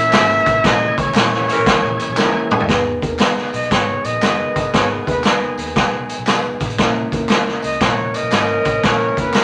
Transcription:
Already playing: A#2 E3 C#4 A#4 E5
0.13 G#1 E3 A#3 C4 E4 G#4, snare, clap, closed hi-hat, tambourine
0.20 C#4
0.46 A1, kick, closed hi-hat, tambourine
0.64 A#1 E3 A#3 C#4 E4 G#4 A#4 D#5, kick, snare, closed hi-hat, tambourine
0.97 C#2 C#5, kick, closed hi-hat, tambourine
1.14 A#1 E3 A#3 C#4 E4 A#4 C#5, snare, clap, closed hi-hat, tambourine
1.33 snare
1.48 E3 C#4 A#4, closed hi-hat, tambourine
1.58 A#1
1.66 E3 A#3 C#4 E4 A#4, kick, snare, closed hi-hat
1.84 A#1
2.00 closed hi-hat, tambourine
2.09 B1
2.17 C#2 E3 A#3 C#4 E4 A#4, snare, clap, tambourine
2.51 A#1, mid tom, tambourine
2.60 G#1, floor tom
2.68 G#1 B3 D#4 G#4 B4, kick, snare, closed hi-hat, tambourine
3.02 D#2 B3 D#4 G#4 A#4, kick, closed hi-hat, tambourine
3.19 B3 D#4 G#4, snare, clap, closed hi-hat, tambourine
3.37 muted picked electric bass stroke, snare
3.53 B1 D#5, closed hi-hat, tambourine
3.62 closed hi-hat
3.70 G#1 D#3 B3 D#4 G#4 B4 C#5, kick, snare, closed hi-hat, tambourine
4.04 A#1 D#5, closed hi-hat, tambourine
4.21 F#1 B3 D#4 G#4 A#4, snare, clap, closed hi-hat, tambourine
4.28 B4
4.56 G1, kick, closed hi-hat, tambourine
4.73 G#1 B3 D#4 G#4 B4 C#5, kick, snare, closed hi-hat, tambourine
5.06 D#2 B3 D#4 G#4 B4, kick, closed hi-hat, tambourine
5.24 B3 D#4 G#4 B4, snare, clap, closed hi-hat, tambourine
5.42 muted picked electric bass stroke
5.58 D#2, closed hi-hat, tambourine
5.67 closed hi-hat
5.76 B1 B3 D#4 G#4 A#4, kick, snare, closed hi-hat, tambourine
5.83 B4
6.09 closed hi-hat, tambourine
6.19 B1
6.27 B3 D#4 G#4 A#4, snare, clap, closed hi-hat, tambourine
6.34 B4
6.60 A1, kick, closed hi-hat, tambourine
6.70 closed hi-hat
6.78 A#1 A#3 C#4 E4 A#4, kick, snare, closed hi-hat, tambourine
7.12 E2 A#3 C#4 E4 A#4, kick, closed hi-hat, tambourine
7.29 A#3 C#4 E4 A#4, snare, clap, closed hi-hat, tambourine
7.46 muted picked electric bass stroke, snare
7.62 C#2 D#5, closed hi-hat, tambourine
7.72 closed hi-hat
7.80 A#1 E3 A#3 C#4 E4 A#4 C#5, kick, snare, closed hi-hat, tambourine
8.14 D#5, closed hi-hat, tambourine
8.23 B1
8.31 G#1 A#3 C#4 E4 A#4, snare, clap, closed hi-hat, tambourine
8.65 A1, kick, closed hi-hat, tambourine
8.83 A#1 A#3 C#4 E4 A#4 C#5, kick, snare, closed hi-hat, tambourine
9.17 E2 A#3 C#4 E4 A#4 B4, kick, closed hi-hat, tambourine
9.33 A#3 C#4 E4 A#4, snare, clap, closed hi-hat, tambourine

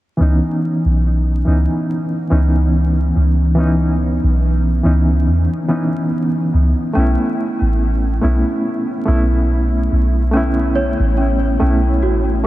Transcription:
0.17 C#2 E3 B3 C#4
0.22 D#4
0.85 B1
1.45 C#2 E3 B3 C#4 D#4
2.30 C#2 E3 B3 C#4 D#4
3.16 C#2
3.55 E3 B3 C#4
3.60 D#4
4.24 B1
4.83 C#2 E3 B3 C#4 D#4
5.27 E2
5.68 E3 B3 C#4 D#4
6.54 C#2
6.93 B1 A3 B3 C#4
6.98 E4
7.61 A1
8.21 B1 A3 B3 C#4 E4
9.06 B1 A3 B3 C#4 E4
9.92 B1
10.31 A3 B3 C#4
10.37 E4
10.75 C#5
11.00 A1
11.18 C#4
11.59 B1 A3 B3 C#4 E4
12.02 A1 F#4
12.44 A3

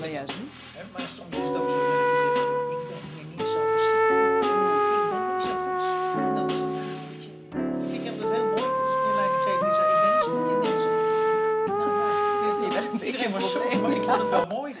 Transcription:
Already playing: E1 G3 A#3 C#4
0.29 brush sweep, snare, hi-hat pedal
0.98 snare
1.32 D2 D3 B4, brush sweep, snare
1.36 C#4 F#4
2.36 brush sweep, snare, hi-hat pedal
3.03 D#2
3.38 A1 A4, brush sweep, snare
4.10 C#4 F#4
4.42 G#4, brush sweep, snare, hi-hat pedal
5.12 F#4
5.44 D#2, brush sweep, snare
6.14 D#3 A3 C#4
6.19 F#4
6.49 brush sweep, snare, hi-hat pedal
7.52 D2 D3 F#3, brush sweep
7.57 C4 E4
8.23 A4
8.57 C5, brush sweep, snare, hi-hat pedal
9.61 C#2 D#5, brush sweep
10.22 A#4
10.27 E3 B4
10.33 B3
10.37 D#4
10.64 A4, brush sweep, snare, hi-hat pedal
11.33 muted upright bass stroke
11.67 G#1 G#4, brush sweep
12.71 brush sweep, snare, hi-hat pedal
13.38 B4, snare
13.73 B1 G3 A3, brush sweep, snare
13.78 D#4

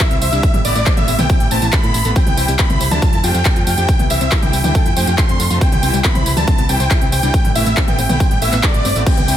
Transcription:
Already playing: E5
0.00 C3 E3 G3 E4, kick
0.11 C2 C3 E3 G3 C4 E4, closed hi-hat
0.22 C2 C5 E5, open hi-hat, tambourine
0.32 C2 C3 E3 G3 D4 E4, closed hi-hat, tambourine
0.43 C3 A3 B3 E4, kick, closed hi-hat, tambourine
0.54 A1 G3, closed hi-hat, mid tom
0.65 A1 C3 A3 B3 E4 D5, open hi-hat, tambourine
0.75 A1 A3, closed hi-hat, tambourine
0.86 C3 A3 B3 C4 E4, kick, clap, closed hi-hat, tambourine
0.97 A1 C3 A3 B3 E4 E5, closed hi-hat, mid tom
1.08 A1 C4, open hi-hat, tambourine
1.19 B1 C3 A3 B3 E4 G5, closed hi-hat, mid tom, tambourine
1.30 C3 A3 B3 C4 E4, kick, closed hi-hat, tambourine
1.40 A1 G3, closed hi-hat
1.51 A1 C3 A3 B3 C4 E4 A5, open hi-hat, tambourine
1.62 A1 E3, closed hi-hat, tambourine
1.73 C3 A3 B3 E4 B5, kick, clap, closed hi-hat, tambourine
1.83 A2 C3 A3 B3 E4, closed hi-hat
1.94 A1 A4, open hi-hat, tambourine
2.05 A1 C3 A3 B3 E4 A4, closed hi-hat, tambourine
2.16 C3 E3 G3 C4 E4 G5, kick, closed hi-hat, tambourine
2.27 C2 B3, closed hi-hat, mid tom
2.37 C2 C3 E3 G3 C4 E4, open hi-hat, tambourine
2.48 C2 G3, closed hi-hat, tambourine
2.59 C3 E3 G3 B3 E4 B5, kick, clap, closed hi-hat, tambourine
2.70 C2 C3 E3 G3 C4 E4, closed hi-hat, mid tom
2.81 C2 C5, open hi-hat, tambourine
2.91 D2 C3 E3 G3 D4 E4 A5, closed hi-hat, mid tom, tambourine
3.02 C3 F3 A3 D4 F4, kick, closed hi-hat, tambourine
3.13 F2 E4, closed hi-hat
3.24 F2 C3 F3 A3 D4 F4 G5, open hi-hat, tambourine
3.34 F2 F5, closed hi-hat, tambourine
3.45 C3 F3 A3 D4 A4, kick, clap, closed hi-hat, tambourine
3.56 F2 C3 F3 A3 D4 F4, closed hi-hat
3.67 F2 F5 G5, open hi-hat, tambourine
3.78 F2 C3 F3 A3 D4 G4, closed hi-hat, tambourine
3.88 C3 E3 G3 E4, kick, closed hi-hat, tambourine
3.99 C2 B3, closed hi-hat, mid tom
4.10 C2 C3 E3 G3 E4 G4 E5, open hi-hat, tambourine
4.21 C2 C4, closed hi-hat, tambourine
4.32 C3 E3 G3 E4, kick, clap, closed hi-hat, tambourine
4.42 C2 C3 E3 G3 D4 E4 G5, closed hi-hat, mid tom
4.53 C2 E4, open hi-hat, tambourine
4.64 D2 C3 E3 G3 D4 E4 G5, closed hi-hat, mid tom, tambourine
4.75 C3 F3 A3 D4 A4, kick, closed hi-hat, tambourine
4.86 F2 E4, closed hi-hat
4.96 F2 C3 F3 A3 D4 C5 G5, open hi-hat, tambourine
5.07 F2 F4, closed hi-hat, tambourine
5.18 C3 F3 A3 D4 F5 C6, kick, clap, closed hi-hat, tambourine
5.29 F2 C3 F3 A3 C4 D4, closed hi-hat
5.40 F2 F4, open hi-hat, tambourine
5.50 F2 C3 F3 A3 D4 F4, closed hi-hat, tambourine
5.61 C3 E3 G3 C4 E4 G5, kick, closed hi-hat, tambourine
5.72 C2 B3, closed hi-hat, mid tom
5.83 C2 C3 E3 G3 C4 E4, open hi-hat, tambourine
5.94 C2 G3, closed hi-hat, tambourine
6.04 C3 E3 G3 B3 E4 B5, kick, clap, closed hi-hat, tambourine
6.15 C2 C3 E3 G3 C4 E4, closed hi-hat, mid tom
6.26 C2 C5, open hi-hat, tambourine
6.37 D2 C3 E3 G3 D4 E4 A5, closed hi-hat, mid tom, tambourine
6.47 C3 E3 G3 C4 E4, kick, closed hi-hat, tambourine
6.58 C2 B3, closed hi-hat
6.69 C2 C3 E3 G3 C4 E4 G5, open hi-hat, tambourine
6.80 C2 C5, closed hi-hat, tambourine
6.90 C3 E3 G3 E4, kick, clap, closed hi-hat, tambourine
7.01 C2 C3 E3 G3 C4 E4, closed hi-hat
7.12 C2 C5 G5, open hi-hat, tambourine
7.23 C2 C3 E3 G3 D4 E4, closed hi-hat, tambourine
7.34 C3 A3 B3 E4, kick, closed hi-hat, tambourine
7.45 A1 G3, closed hi-hat, mid tom
7.55 A1 C3 A3 B3 E4 E5, open hi-hat, tambourine
7.66 A1 A3, closed hi-hat, tambourine
7.77 C3 A3 B3 C4 E4, kick, clap, closed hi-hat, tambourine
7.88 A1 C3 A3 B3 E4 G5, closed hi-hat, mid tom
7.98 A1 C4, open hi-hat, tambourine
8.09 B1 C3 A3 B3 E4 G5, closed hi-hat, mid tom, tambourine
8.20 C3 A3 B3 C4 E4, kick, closed hi-hat, tambourine
8.31 A1 G3, closed hi-hat
8.42 A1 C3 A3 B3 E4 E5, open hi-hat, tambourine
8.53 A1 B3, clap, closed hi-hat, tambourine
8.63 C3 A3 B3 E4 A4 D5, kick, clap, closed hi-hat, tambourine
8.74 A1 C3 A3 B3 E4, closed hi-hat
8.85 G1 C4, open hi-hat, tambourine
8.96 A1 C3 A3 B3 E4, closed hi-hat, tambourine
9.06 C3 E3 G3 C4 E4 G5, kick, closed hi-hat, crash, tambourine
9.17 C2 B3, closed hi-hat, mid tom
9.28 C2 C3 E3 G3 C4 E4, open hi-hat, ride, tambourine

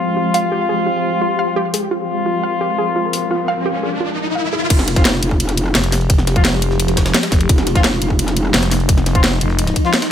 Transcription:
Already playing: F3 G#3 C4 F4 G4 G5
0.17 F4
0.34 F5, open hi-hat
0.52 G4
0.69 G#4
0.87 F4
1.21 F4
1.39 F5
1.56 G4
1.74 G#4, open hi-hat
1.91 F3 C4 F4 A#4, riser
2.26 F4
2.44 F5
2.61 G4
2.78 G#4
2.96 F4
3.13 open hi-hat
3.31 F4
3.48 F5
3.66 G4
3.83 G#4
4.00 F4
4.35 F5
4.53 G#4
4.70 F1 F3 G#3 G4, kick, closed hi-hat, ride, crash
4.79 snare
4.88 snare, closed hi-hat, ride
4.96 F3 C4 F4, kick, snare, closed hi-hat
5.05 snare, closed hi-hat, ride
5.14 snare
5.23 F1, closed hi-hat, ride
5.31 kick
5.40 closed hi-hat, ride
5.49 snare, closed hi-hat
5.57 closed hi-hat, ride
5.75 F1, snare, closed hi-hat, open hi-hat
5.84 snare, closed hi-hat
5.92 snare, open hi-hat, ride
6.01 ride
6.10 kick, closed hi-hat, ride
6.19 snare
6.27 snare, closed hi-hat, ride
6.36 F3 C4 F4, kick, closed hi-hat
6.45 snare, closed hi-hat, ride
6.62 closed hi-hat, ride
6.71 snare
6.80 closed hi-hat, ride
6.88 snare, closed hi-hat
6.97 kick, snare, closed hi-hat, ride
7.06 snare, ride
7.14 snare, closed hi-hat, ride
7.23 snare, closed hi-hat, ride
7.32 F1, kick, snare, open hi-hat, ride
7.41 closed hi-hat
7.49 F1 D#4, kick, closed hi-hat, ride
7.58 snare
7.67 snare, closed hi-hat, ride
7.75 F3 C4 F4, kick, snare, closed hi-hat
7.84 snare, closed hi-hat, ride
7.93 snare
8.02 F1, closed hi-hat, ride
8.10 kick
8.19 closed hi-hat, ride
8.28 snare, closed hi-hat
8.36 closed hi-hat, ride
8.54 F1, snare, closed hi-hat, open hi-hat
8.63 snare, closed hi-hat
8.71 snare, open hi-hat, ride
8.80 ride
8.89 kick, closed hi-hat, ride
8.98 snare
9.06 snare, closed hi-hat, ride
9.15 F3 C4 F4, kick, closed hi-hat
9.24 snare, closed hi-hat, ride
9.41 F1, closed hi-hat, ride
9.50 snare
9.59 closed hi-hat, ride
9.67 snare, closed hi-hat
9.76 kick, closed hi-hat, ride
9.85 F3 C4 F4, snare
9.93 snare, closed hi-hat, ride
10.02 snare, closed hi-hat, ride

